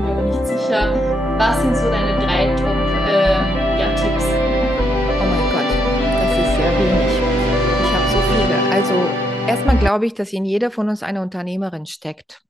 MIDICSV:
0, 0, Header, 1, 7, 480
1, 0, Start_track
1, 0, Tempo, 612245
1, 1824, Time_signature, 4, 2, 24, 8
1, 7751, End_track
2, 0, Start_track
2, 0, Title_t, "Violin"
2, 0, Program_c, 0, 40
2, 0, Note_on_c, 0, 67, 79
2, 151, Note_on_c, 0, 72, 94
2, 163, Note_off_c, 0, 67, 0
2, 873, Note_on_c, 0, 74, 93
2, 885, Note_off_c, 0, 72, 0
2, 1349, Note_off_c, 0, 74, 0
2, 1355, Note_on_c, 0, 74, 94
2, 1831, Note_on_c, 0, 72, 87
2, 1843, Note_off_c, 0, 74, 0
2, 2074, Note_on_c, 0, 74, 104
2, 2086, Note_off_c, 0, 72, 0
2, 2789, Note_off_c, 0, 74, 0
2, 2800, Note_on_c, 0, 76, 104
2, 3275, Note_on_c, 0, 72, 101
2, 3286, Note_off_c, 0, 76, 0
2, 3756, Note_on_c, 0, 71, 93
2, 3767, Note_off_c, 0, 72, 0
2, 3996, Note_on_c, 0, 74, 105
2, 4008, Note_off_c, 0, 71, 0
2, 4706, Note_off_c, 0, 74, 0
2, 4710, Note_on_c, 0, 76, 115
2, 5192, Note_on_c, 0, 72, 97
2, 5203, Note_off_c, 0, 76, 0
2, 5668, Note_on_c, 0, 71, 94
2, 5680, Note_off_c, 0, 72, 0
2, 5906, Note_on_c, 0, 74, 111
2, 5918, Note_off_c, 0, 71, 0
2, 6625, Note_off_c, 0, 74, 0
2, 7751, End_track
3, 0, Start_track
3, 0, Title_t, "Synth arpeggio sound"
3, 0, Program_c, 1, 84
3, 139, Note_on_c, 1, 72, 90
3, 221, Note_off_c, 1, 72, 0
3, 260, Note_on_c, 1, 72, 72
3, 315, Note_off_c, 1, 72, 0
3, 380, Note_on_c, 1, 76, 96
3, 462, Note_off_c, 1, 76, 0
3, 498, Note_on_c, 1, 76, 99
3, 554, Note_off_c, 1, 76, 0
3, 619, Note_on_c, 1, 72, 74
3, 675, Note_off_c, 1, 72, 0
3, 861, Note_on_c, 1, 72, 98
3, 942, Note_off_c, 1, 72, 0
3, 980, Note_on_c, 1, 72, 77
3, 1035, Note_off_c, 1, 72, 0
3, 1098, Note_on_c, 1, 76, 93
3, 1180, Note_off_c, 1, 76, 0
3, 1219, Note_on_c, 1, 76, 92
3, 1275, Note_off_c, 1, 76, 0
3, 1339, Note_on_c, 1, 72, 69
3, 1395, Note_off_c, 1, 72, 0
3, 1583, Note_on_c, 1, 72, 98
3, 1663, Note_off_c, 1, 72, 0
3, 1703, Note_on_c, 1, 72, 78
3, 1756, Note_off_c, 1, 72, 0
3, 1820, Note_on_c, 1, 76, 94
3, 1902, Note_off_c, 1, 76, 0
3, 1942, Note_on_c, 1, 76, 93
3, 1996, Note_off_c, 1, 76, 0
3, 2062, Note_on_c, 1, 72, 67
3, 2116, Note_off_c, 1, 72, 0
3, 2302, Note_on_c, 1, 72, 90
3, 2382, Note_off_c, 1, 72, 0
3, 2422, Note_on_c, 1, 72, 72
3, 2476, Note_off_c, 1, 72, 0
3, 2543, Note_on_c, 1, 76, 95
3, 2623, Note_off_c, 1, 76, 0
3, 2662, Note_on_c, 1, 76, 94
3, 2716, Note_off_c, 1, 76, 0
3, 2782, Note_on_c, 1, 72, 75
3, 2836, Note_off_c, 1, 72, 0
3, 3021, Note_on_c, 1, 72, 102
3, 3102, Note_off_c, 1, 72, 0
3, 3141, Note_on_c, 1, 72, 75
3, 3196, Note_off_c, 1, 72, 0
3, 3262, Note_on_c, 1, 76, 94
3, 3343, Note_off_c, 1, 76, 0
3, 3383, Note_on_c, 1, 76, 99
3, 3437, Note_off_c, 1, 76, 0
3, 3502, Note_on_c, 1, 72, 71
3, 3556, Note_off_c, 1, 72, 0
3, 3742, Note_on_c, 1, 71, 100
3, 3822, Note_off_c, 1, 71, 0
3, 3864, Note_on_c, 1, 71, 74
3, 3917, Note_off_c, 1, 71, 0
3, 3984, Note_on_c, 1, 76, 91
3, 4063, Note_off_c, 1, 76, 0
3, 4100, Note_on_c, 1, 76, 102
3, 4155, Note_off_c, 1, 76, 0
3, 4224, Note_on_c, 1, 71, 82
3, 4277, Note_off_c, 1, 71, 0
3, 4463, Note_on_c, 1, 71, 96
3, 4543, Note_off_c, 1, 71, 0
3, 4587, Note_on_c, 1, 71, 75
3, 4638, Note_off_c, 1, 71, 0
3, 4705, Note_on_c, 1, 76, 92
3, 4784, Note_off_c, 1, 76, 0
3, 4822, Note_on_c, 1, 76, 104
3, 4876, Note_off_c, 1, 76, 0
3, 4943, Note_on_c, 1, 71, 75
3, 4997, Note_off_c, 1, 71, 0
3, 5183, Note_on_c, 1, 71, 91
3, 5263, Note_off_c, 1, 71, 0
3, 5303, Note_on_c, 1, 71, 76
3, 5356, Note_off_c, 1, 71, 0
3, 5421, Note_on_c, 1, 76, 107
3, 5502, Note_off_c, 1, 76, 0
3, 5542, Note_on_c, 1, 76, 111
3, 5596, Note_off_c, 1, 76, 0
3, 5660, Note_on_c, 1, 71, 84
3, 5715, Note_off_c, 1, 71, 0
3, 5902, Note_on_c, 1, 71, 91
3, 5983, Note_off_c, 1, 71, 0
3, 6023, Note_on_c, 1, 71, 84
3, 6076, Note_off_c, 1, 71, 0
3, 6138, Note_on_c, 1, 76, 106
3, 6221, Note_off_c, 1, 76, 0
3, 6257, Note_on_c, 1, 76, 102
3, 6314, Note_off_c, 1, 76, 0
3, 6376, Note_on_c, 1, 71, 76
3, 6433, Note_off_c, 1, 71, 0
3, 7751, End_track
4, 0, Start_track
4, 0, Title_t, "Grand piano"
4, 0, Program_c, 2, 0
4, 22, Note_on_c, 2, 64, 63
4, 40, Control_c, 2, 64, 127
4, 137, Note_off_c, 2, 64, 0
4, 142, Note_on_c, 2, 62, 73
4, 257, Note_off_c, 2, 62, 0
4, 262, Note_on_c, 2, 60, 62
4, 332, Note_off_c, 2, 60, 0
4, 385, Note_on_c, 2, 76, 71
4, 498, Note_off_c, 2, 76, 0
4, 504, Note_on_c, 2, 74, 64
4, 618, Note_off_c, 2, 74, 0
4, 624, Note_on_c, 2, 64, 66
4, 738, Note_off_c, 2, 64, 0
4, 743, Note_on_c, 2, 60, 89
4, 858, Note_off_c, 2, 60, 0
4, 865, Note_on_c, 2, 67, 67
4, 979, Note_off_c, 2, 67, 0
4, 986, Note_on_c, 2, 64, 67
4, 1099, Note_off_c, 2, 64, 0
4, 1103, Note_on_c, 2, 62, 90
4, 1218, Note_off_c, 2, 62, 0
4, 1226, Note_on_c, 2, 64, 92
4, 1339, Note_off_c, 2, 64, 0
4, 1346, Note_on_c, 2, 72, 70
4, 1413, Note_off_c, 2, 72, 0
4, 1463, Note_on_c, 2, 74, 65
4, 1578, Note_off_c, 2, 74, 0
4, 1585, Note_on_c, 2, 60, 68
4, 1693, Note_off_c, 2, 60, 0
4, 1705, Note_on_c, 2, 60, 95
4, 1813, Note_off_c, 2, 60, 0
4, 1825, Note_on_c, 2, 60, 81
4, 1893, Note_off_c, 2, 60, 0
4, 1943, Note_on_c, 2, 64, 74
4, 2058, Note_off_c, 2, 64, 0
4, 2067, Note_on_c, 2, 62, 84
4, 2180, Note_off_c, 2, 62, 0
4, 2186, Note_on_c, 2, 60, 68
4, 2254, Note_off_c, 2, 60, 0
4, 2303, Note_on_c, 2, 76, 74
4, 2418, Note_off_c, 2, 76, 0
4, 2426, Note_on_c, 2, 74, 72
4, 2539, Note_off_c, 2, 74, 0
4, 2546, Note_on_c, 2, 64, 69
4, 2659, Note_off_c, 2, 64, 0
4, 2667, Note_on_c, 2, 60, 91
4, 2780, Note_off_c, 2, 60, 0
4, 2787, Note_on_c, 2, 67, 78
4, 2900, Note_off_c, 2, 67, 0
4, 2910, Note_on_c, 2, 64, 70
4, 3021, Note_off_c, 2, 64, 0
4, 3026, Note_on_c, 2, 62, 90
4, 3139, Note_off_c, 2, 62, 0
4, 3148, Note_on_c, 2, 64, 101
4, 3260, Note_off_c, 2, 64, 0
4, 3267, Note_on_c, 2, 72, 78
4, 3334, Note_off_c, 2, 72, 0
4, 3384, Note_on_c, 2, 74, 66
4, 3498, Note_off_c, 2, 74, 0
4, 3505, Note_on_c, 2, 60, 73
4, 3615, Note_off_c, 2, 60, 0
4, 3627, Note_on_c, 2, 60, 98
4, 3739, Note_off_c, 2, 60, 0
4, 3745, Note_on_c, 2, 59, 82
4, 3753, Control_c, 2, 64, 0
4, 3813, Note_off_c, 2, 59, 0
4, 3865, Note_on_c, 2, 67, 74
4, 3881, Control_c, 2, 64, 127
4, 3979, Note_off_c, 2, 67, 0
4, 3986, Note_on_c, 2, 62, 85
4, 4099, Note_off_c, 2, 62, 0
4, 4107, Note_on_c, 2, 59, 72
4, 4174, Note_off_c, 2, 59, 0
4, 4226, Note_on_c, 2, 83, 78
4, 4339, Note_off_c, 2, 83, 0
4, 4347, Note_on_c, 2, 79, 67
4, 4460, Note_off_c, 2, 79, 0
4, 4466, Note_on_c, 2, 67, 73
4, 4579, Note_off_c, 2, 67, 0
4, 4586, Note_on_c, 2, 59, 96
4, 4699, Note_off_c, 2, 59, 0
4, 4708, Note_on_c, 2, 71, 75
4, 4820, Note_off_c, 2, 71, 0
4, 4828, Note_on_c, 2, 67, 79
4, 4940, Note_off_c, 2, 67, 0
4, 4949, Note_on_c, 2, 62, 97
4, 5060, Note_off_c, 2, 62, 0
4, 5063, Note_on_c, 2, 67, 97
4, 5178, Note_off_c, 2, 67, 0
4, 5185, Note_on_c, 2, 74, 78
4, 5253, Note_off_c, 2, 74, 0
4, 5304, Note_on_c, 2, 79, 75
4, 5418, Note_off_c, 2, 79, 0
4, 5427, Note_on_c, 2, 59, 77
4, 5535, Note_off_c, 2, 59, 0
4, 5547, Note_on_c, 2, 59, 106
4, 5653, Note_off_c, 2, 59, 0
4, 5665, Note_on_c, 2, 59, 81
4, 5733, Note_off_c, 2, 59, 0
4, 5781, Note_on_c, 2, 67, 77
4, 5897, Note_off_c, 2, 67, 0
4, 5900, Note_on_c, 2, 62, 88
4, 6016, Note_off_c, 2, 62, 0
4, 6023, Note_on_c, 2, 59, 77
4, 6092, Note_off_c, 2, 59, 0
4, 6140, Note_on_c, 2, 83, 83
4, 6256, Note_off_c, 2, 83, 0
4, 6262, Note_on_c, 2, 79, 73
4, 6377, Note_off_c, 2, 79, 0
4, 6380, Note_on_c, 2, 67, 78
4, 6496, Note_off_c, 2, 67, 0
4, 6503, Note_on_c, 2, 59, 105
4, 6618, Note_off_c, 2, 59, 0
4, 7585, Note_on_c, 2, 60, 88
4, 7596, Control_c, 2, 64, 0
4, 7653, Note_off_c, 2, 60, 0
4, 7706, Note_on_c, 2, 64, 75
4, 7707, Control_c, 2, 64, 127
4, 7751, Note_off_c, 2, 64, 0
4, 7751, End_track
5, 0, Start_track
5, 0, Title_t, "String section"
5, 0, Program_c, 3, 48
5, 0, Note_on_c, 3, 48, 75
5, 0, Note_on_c, 3, 52, 70
5, 0, Note_on_c, 3, 55, 73
5, 0, Note_on_c, 3, 62, 65
5, 0, Note_on_c, 3, 67, 83
5, 3710, Note_off_c, 3, 48, 0
5, 3710, Note_off_c, 3, 52, 0
5, 3711, Note_off_c, 3, 55, 0
5, 3745, Note_on_c, 3, 50, 80
5, 3746, Note_on_c, 3, 55, 77
5, 3748, Note_on_c, 3, 47, 87
5, 7550, Note_off_c, 3, 62, 0
5, 7550, Note_off_c, 3, 67, 0
5, 7554, Note_off_c, 3, 50, 0
5, 7554, Note_off_c, 3, 55, 0
5, 7555, Note_off_c, 3, 47, 0
5, 7583, Note_on_c, 3, 52, 78
5, 7584, Note_on_c, 3, 48, 92
5, 7584, Note_on_c, 3, 55, 80
5, 7585, Note_on_c, 3, 62, 84
5, 7587, Note_on_c, 3, 67, 96
5, 7751, Note_off_c, 3, 48, 0
5, 7751, Note_off_c, 3, 52, 0
5, 7751, Note_off_c, 3, 55, 0
5, 7751, Note_off_c, 3, 62, 0
5, 7751, Note_off_c, 3, 67, 0
5, 7751, End_track
6, 0, Start_track
6, 0, Title_t, "Analog synth bass"
6, 0, Program_c, 4, 38
6, 0, Note_on_c, 4, 36, 96
6, 349, Note_off_c, 4, 36, 0
6, 625, Note_on_c, 4, 31, 96
6, 2389, Note_off_c, 4, 31, 0
6, 2544, Note_on_c, 4, 31, 94
6, 3709, Note_off_c, 4, 31, 0
6, 3748, Note_on_c, 4, 31, 110
6, 4311, Note_off_c, 4, 31, 0
6, 4469, Note_on_c, 4, 29, 96
6, 5031, Note_off_c, 4, 29, 0
6, 5069, Note_on_c, 4, 31, 86
6, 5391, Note_off_c, 4, 31, 0
6, 5425, Note_on_c, 4, 31, 82
6, 6349, Note_off_c, 4, 31, 0
6, 6386, Note_on_c, 4, 29, 103
6, 6625, Note_off_c, 4, 29, 0
6, 7583, Note_on_c, 4, 36, 109
6, 7751, Note_off_c, 4, 36, 0
6, 7751, End_track
7, 0, Start_track
7, 0, Title_t, "Riser"
7, 0, Program_c, 5, 103
7, 0, Note_on_c, 5, 60, 70
7, 6624, Note_off_c, 5, 60, 0
7, 7751, End_track
0, 0, End_of_file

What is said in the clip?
mir aber nicht sicher. Was sind so deine drei Top-Tipps? Ähm, ja, oh mein Gott, das ist sehr wenig. Ich habe so mhm. viele. Also erstmal glaube ich, dass in jeder von uns eine Unternehmerin steckt.